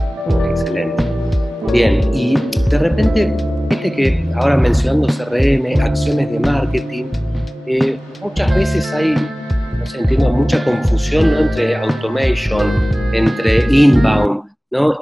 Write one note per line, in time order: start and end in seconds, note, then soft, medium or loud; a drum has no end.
0.00 0.24 F3 medium
0.00 0.25 C4 medium
0.00 0.25 E4 medium
0.00 0.26 G4 medium
0.00 0.27 A4 medium
0.00 0.17 D5 medium
0.00 0.31 E5 medium
0.00 0.16 G5 medium
0.17 0.39 D5 medium
0.26 1.61 E3 medium
0.26 1.62 E4 medium
0.26 1.63 G4 medium
0.26 kick loud
0.30 0.61 E1 loud
0.30 1.64 A#4 medium
0.30 0.40 C#5 medium
0.30 closed hi-hat medium
0.40 1.68 D5 medium
0.66 closed hi-hat medium
0.99 1.29 A#1 loud
0.99 snare loud
0.99 closed hi-hat medium
1.32 kick medium
1.32 closed hi-hat medium
1.62 2.97 A3 medium
1.62 2.98 E4 medium
1.62 2.99 G4 medium
1.67 1.98 A1 loud
1.67 3.00 A#4 medium
1.67 3.01 C#5 medium
1.67 closed hi-hat medium
1.86 kick loud
1.86 snare soft
2.00 kick medium
2.00 closed hi-hat medium
2.36 snare loud
2.36 closed hi-hat medium
2.56 kick medium
2.67 kick loud
2.67 closed hi-hat medium
2.91 3.02 C#2 medium
2.99 5.69 D3 medium
2.99 5.70 D4 medium
2.99 5.71 F4 medium
2.99 kick medium
3.03 3.67 D2 medium
3.03 5.72 C5 medium
3.03 5.73 E5 medium
3.03 closed hi-hat medium
3.39 closed hi-hat medium
3.71 snare loud
3.71 closed hi-hat medium
4.05 4.69 E2 medium
4.05 kick medium
4.05 closed hi-hat medium
4.41 closed hi-hat medium
4.59 kick loud
4.59 snare soft
4.73 5.04 D2 loud
4.73 kick medium
4.73 closed hi-hat soft
5.09 snare loud
5.09 closed hi-hat medium
5.40 kick loud
5.40 closed hi-hat medium
5.72 6.06 D2 loud
5.72 8.42 D3 medium
5.72 8.43 D4 medium
5.72 8.44 F4 medium
5.72 kick loud
5.72 closed hi-hat medium
5.77 8.45 C5 medium
5.77 8.46 E5 medium
6.12 closed hi-hat medium
6.44 6.75 A1 medium
6.44 snare loud
6.44 closed hi-hat medium
6.78 closed hi-hat medium
7.12 7.43 A1 medium
7.12 closed hi-hat medium
7.35 snare soft
7.47 closed hi-hat medium
7.81 snare loud
7.81 closed hi-hat medium
8.15 closed hi-hat medium
8.37 8.47 C#2 loud
8.45 8.79 D2 medium
8.45 10.13 D3 medium
8.45 10.14 A3 medium
8.45 10.15 F4 medium
8.45 kick medium
8.45 closed hi-hat medium
8.49 10.16 C5 medium
8.49 8.80 C5 loud
8.49 10.17 E5 medium
8.84 9.36 A4 medium
8.84 closed hi-hat medium
9.16 snare medium
9.16 closed hi-hat medium
9.50 kick medium
9.50 closed hi-hat medium
9.72 9.83 A#1 medium
9.86 closed hi-hat medium
10.04 kick loud
10.04 snare soft
10.17 10.50 C2 medium
10.17 11.20 D3 medium
10.17 11.18 A3 medium
10.17 11.21 F4 medium
10.17 11.21 C5 medium
10.17 11.22 F5 medium
10.17 kick medium
10.17 closed hi-hat medium
10.53 10.85 F4 medium
10.53 snare loud
10.53 closed hi-hat medium
10.85 11.17 G#1 medium
10.85 kick loud
10.85 closed hi-hat medium
11.17 11.52 A1 medium
11.17 12.53 A2 medium
11.17 12.53 A3 medium
11.17 12.54 G4 medium
11.17 kick loud
11.17 closed hi-hat medium
11.22 11.52 G4 medium
11.22 12.55 C5 medium
11.22 12.56 D#5 medium
11.57 12.08 A4 medium
11.57 closed hi-hat medium
11.89 snare loud
11.89 closed hi-hat medium
12.23 kick medium
12.23 closed hi-hat medium
12.45 12.56 G1 medium
12.53 13.89 G#3 medium
12.53 13.90 D#4 medium
12.53 13.90 F#4 medium
12.58 12.89 G#1 loud
12.58 13.91 A#4 medium
12.58 12.89 C5 medium
12.58 13.92 C5 medium
12.58 closed hi-hat medium
12.77 kick loud
12.77 snare soft
12.91 13.22 A#1 medium
12.91 13.91 G#4 medium
12.91 kick medium
12.91 closed hi-hat medium
13.26 snare loud
13.26 closed hi-hat medium
13.47 kick medium
13.58 13.78 A#1 medium
13.58 kick loud
13.58 closed hi-hat medium
13.89 14.24 G1 loud
13.89 14.26 G3 medium
13.89 14.26 D4 medium
13.89 14.26 F4 medium
13.89 kick medium
13.89 closed hi-hat medium
13.95 14.26 A#3 medium
13.95 14.26 G4 medium
13.95 14.25 A#4 medium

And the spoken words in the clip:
Excelente. Bien, y de repente, este que ahora mencionando CRM, acciones de marketing, eh, muchas veces hay, no sé, entiendo, mucha confusión ¿no? entre automation, entre inbound, ¿no?